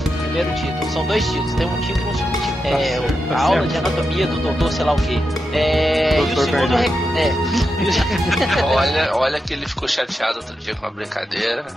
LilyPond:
<<
  \new Staff \with { instrumentName = "Violin section" } { \time 4/4 \key ees \minor \tempo 4 = 79 ees''8 ges''8 bes''4 bes''8. aes''8. ges''8 | f''8 ees''2. r8 | f''8 aes''8 bes''4 bes''8. aes''8. ges''8 | }
  \new Staff \with { instrumentName = "Steel-string acoustic guitar" } { \time 4/4 \key ees \minor ees8 bes8 ges'8 ees'8 ges'8 ees'8 ges'8 ees'8 | ees8 ces'8 aes'8 ees'8 aes'8 ees'8 aes'8 ees'8 | f8 ces'8 aes'8 f'8 aes'8 ees'16 f'16 aes'4 | }
  \new Staff \with { instrumentName = "Grand piano" } { \time 4/4 \key ees \minor ees8 bes8 ees'8 ges'2 r8 | ees8 ces'8 ces''8 ces'2 r8 | f8 ces'8 f'8 aes'2 r8 | }
  \new Staff \with { instrumentName = "String section" } { \time 4/4 \key ees \minor << { <bes ges'>1 | <ces' aes'>1~ | <ces' aes'>1 | } \\ { ees1~ | ees1 | f1 | } >> }
  \new Staff \with { instrumentName = "Fingered electric bass" } { \clef bass \time 4/4 \key ees \minor ees,4. bes,,2~ bes,,8 | ees,4 ees,2. | f,4 f,2. | }
  \new DrumStaff \with { instrumentName = "Drums" } \drummode { \time 4/4 <cymc bd tomfh>8. tomfh16 ss8 tomfh8 <bd tomfh>8 bd16 tomfh16 ss4 | <bd tomfh>8. tomfh16 ss8 tomfh8 <bd tomfh>8 bd16 tomfh16 ss16 tomfh16 tomfh8 | <bd tomfh>8. tomfh16 ss8 tomfh8 <bd tomfh>8 bd16 tomfh16 ss16 tomfh16 tomfh8 | }
>>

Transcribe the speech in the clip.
O primeiro título. São dois títulos, tem um título e um subtítulo. é, certo, o- tá a aula certo. de anatomia do doutor sei lá o quê. É, e o segundo, re- É. Olha, olha que ele ficou chateado outro dia com a brincadeira.